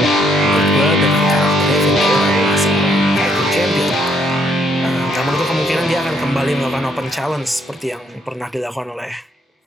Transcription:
X:1
M:4/4
L:1/8
Q:1/4=124
K:Gmix
V:1 name="Overdriven electric guitar" clef=bass
[G,,D,G,]8 | [G,,D,G,]4- [G,,D,G,] [G,,D,G,] [G,,D,G,]2 | [F,,C,F,]4- [F,,C,F,] [F,,C,F,] [F,,C,F,]2 | [E,,B,,E,]4- [E,,B,,E,] [E,,B,,E,] [E,,B,,E,]2 |
[E,,B,,E,]4- [E,,B,,E,] [E,,B,,E,] [E,,B,,E,]2 |]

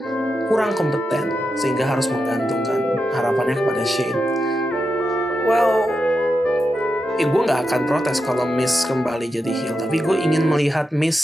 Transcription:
X:1
M:2/4
L:1/16
Q:1/4=102
K:Am
V:1 name="Flute"
c'4 b4- | b4 a4 | g8 | g4 g4 |
a2 d'2 a2 d'2 | ^g2 b2 g2 b2 | a4 a4 | ^g6 z2 |
c2 e g f2 e f |]
V:2 name="Clarinet"
e4 d4- | d4 c2 f2 | e8 | d4 c4 |
d2 f2 d2 f2 | B2 e2 d2 e2 | e4 f4 | e6 z2 |
C2 E G F2 E F |]
V:3 name="Oboe"
c4 A4 | B4 c2 d2 | e4 c4 | d4 c4 |
A8 | ^G4 d2 B2 | c2 z2 B4 | ^G6 z2 |
e4 c4 |]
V:4 name="French horn"
C2 E G F2 E F | E2 D2 C4 | E2 G B A2 G A | G2 F2 E4 |
F6 c2 | B6 ^G2 | A2 G F E D2 C | B,6 z2 |
A,4 C4 |]
V:5 name="Bassoon" clef=bass
A,,4 A,4 | ^G,,4 A,,4 | C,4 G,,4 | B,,4 C,4 |
D,,4 D,,4 | E,,4 D,,4 | C,,4 D,,4 | E,,6 z2 |
A,,8 |]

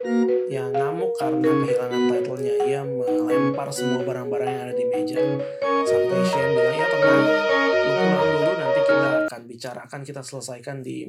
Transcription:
X:1
M:4/4
L:1/8
Q:1/4=129
K:Dbmix
V:1 name="Glockenspiel"
z8 | z8 | z8 | [K:F#] z6 e' z |
z6 e' z |]
V:2 name="Marimba"
z c z f z f B c | z d z g z g c d | z d z g z g c d | [K:F#] c d z a d a c d |
c d z a d a c d |]
V:3 name="Violin section"
z8 | z8 | z8 | [K:F#] [Ad]8- |
[Ad]6- [Ad] z |]
V:4 name="Clarinet"
z8 | z8 | z8 | [K:F#] A A A A A A A A |
A A A A A A A z |]
V:5 name="Vibraphone"
G z A z B E z2 | G z A z c E z2 | G z A z c E z2 | [K:F#] A F c A z c D z |
A F c A z c D z |]
V:6 name="Pipe organ" clef=bass
B, z4 z D, z | C z4 z D, z | C z4 z D, z | [K:F#] C z F, z3 C, z |
C z F, z3 C, z |]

